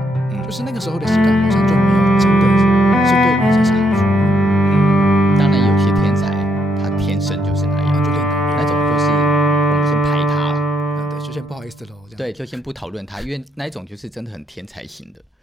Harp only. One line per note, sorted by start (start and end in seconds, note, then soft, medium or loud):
0.00 0.14 C3 soft
0.00 0.36 G3 soft
0.15 0.59 C3 soft
0.38 0.80 G3 soft
0.60 1.10 C3 soft
0.82 1.10 G3 soft
1.04 2.19 F2 medium
1.27 1.72 C3 soft
1.50 1.78 F3 soft
1.73 2.42 C3 soft
1.97 2.49 F3 soft
2.20 3.64 F2 soft
2.43 2.90 C3 soft
2.67 2.97 F3 soft
2.92 3.40 C3 soft
3.16 3.46 F3 soft
3.41 3.98 C3 soft
3.66 3.98 F2 soft
3.93 4.44 G2 soft
4.20 4.72 D3 soft
4.46 4.99 G2 soft
4.73 5.28 D3 soft
5.00 5.58 G2 soft
5.29 5.89 D3 soft
5.59 6.21 G2 soft
5.59 7.15 G5 soft
5.91 6.55 D3 soft
6.22 6.90 G2 soft
6.22 7.95 E5 soft
6.56 7.25 D3 soft
6.91 7.36 G2 soft
6.91 8.76 D5 soft
7.26 7.67 D3 soft
7.38 11.28 G2 soft
7.85 11.75 D3 soft